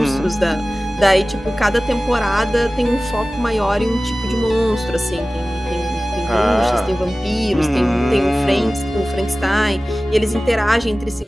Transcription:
Already playing: string section D3 B3, clean electric guitar A3 D4 A4
0.03 sub bass G#1, felt piano G#3, string section G#3, clean electric guitar G#3, violin G#5
0.51 felt piano D4
0.73 sub bass G#1
0.98 clean electric guitar B3, felt piano B4
1.44 sub bass G#1, felt piano D5, violin G#5
1.92 clean electric guitar D4, felt piano B4
2.38 felt piano D5
2.84 clean electric guitar B3 D4, felt piano B4, violin A5
3.32 sub bass A1, violin G#5
3.78 sub bass B1, clean electric guitar B2, felt piano B3, string section F#4, violin B5
4.26 felt piano F#4
4.49 sub bass B1, violin A5
4.72 clean electric guitar B3, felt piano B4
5.18 sub bass B1, felt piano D5, violin G#5
5.66 string section D4, clean electric guitar D4, felt piano B4
6.12 felt piano D5
6.60 clean electric guitar B3 D4 F#4, felt piano B4
7.06 sub bass B1, violin F#5
7.52 sub bass C#2, string section C#3 G#3 F4, clean electric guitar C#3, felt piano C#4
7.57 violin F5
8.01 felt piano G#4
8.24 sub bass C#2
8.47 clean electric guitar C#4, felt piano C#4
8.94 sub bass C#2, felt piano G#4
9.41 felt piano C#4, clean electric guitar F4
9.88 felt piano G#4
10.34 felt piano C#4, clean electric guitar C#4 F4 G#4
10.82 sub bass B1

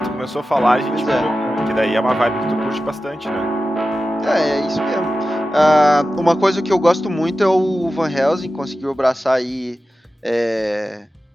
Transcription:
Already playing: upright bass D2
0.55 upright bass D2, tine electric piano A3 C#4 E4 F#4
1.06 upright bass D2, tine electric piano A3 C#4 E4 A4
1.56 upright bass D2, tine electric piano A3 C#4 E4 F#4
2.08 upright bass A1, tine electric piano A3 C#4 E4 F#4
2.43 upright bass D2
2.58 tine electric piano A3 C#4 E4 F#4
3.25 tine electric piano A3 C#4 E4 F#4
3.76 tine electric piano A3 C#4 E4 A4
4.26 tine electric piano A3 C#4 E4 F#4
4.77 tine electric piano A3 C#4 E4 F#4
5.27 tine electric piano A3 C#4 E4 F#4
5.58 tine electric piano G3 B3
5.62 upright bass E2, tine electric piano D4
5.67 tine electric piano F#4

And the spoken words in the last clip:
Tu começou a falar, a gente Pois é. pulou, né? Que daí é uma vibe que tu curte bastante, né? É, é isso mesmo. Ah, uma coisa que eu gosto muito é o Van Helsing, conseguiu abraçar aí, é,